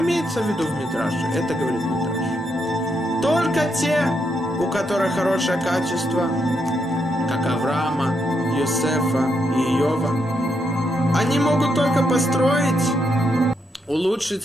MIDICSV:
0, 0, Header, 1, 4, 480
1, 0, Start_track
1, 0, Key_signature, 0, "minor"
1, 0, Tempo, 500000
1, 12993, End_track
2, 0, Start_track
2, 0, Title_t, "Synth texture"
2, 0, Program_c, 0, 99
2, 0, Note_on_c, 0, 81, 66
2, 7431, Note_on_c, 0, 84, 76
2, 7463, Note_off_c, 0, 81, 0
2, 12993, Note_off_c, 0, 84, 0
2, 12993, End_track
3, 0, Start_track
3, 0, Title_t, "Synth drone"
3, 0, Program_c, 1, 95
3, 0, Note_on_c, 1, 57, 67
3, 0, Note_on_c, 1, 64, 69
3, 12993, Note_off_c, 1, 57, 0
3, 12993, Note_off_c, 1, 64, 0
3, 12993, End_track
4, 0, Start_track
4, 0, Title_t, "Ambient pad"
4, 0, Program_c, 2, 92
4, 0, Note_on_c, 2, 45, 67
4, 0, Note_on_c, 2, 52, 79
4, 0, Note_on_c, 2, 59, 65
4, 0, Note_on_c, 2, 60, 67
4, 0, Note_on_c, 2, 79, 68
4, 12993, Note_off_c, 2, 45, 0
4, 12993, Note_off_c, 2, 52, 0
4, 12993, Note_off_c, 2, 59, 0
4, 12993, Note_off_c, 2, 60, 0
4, 12993, Note_off_c, 2, 79, 0
4, 12993, End_track
0, 0, End_of_file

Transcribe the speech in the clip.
имеется в виду в Мидраше? Это говорит Мидраш. Только те, у которых хорошее качество, как Авраама, Йосефа и Иова, они могут только построить, улучшить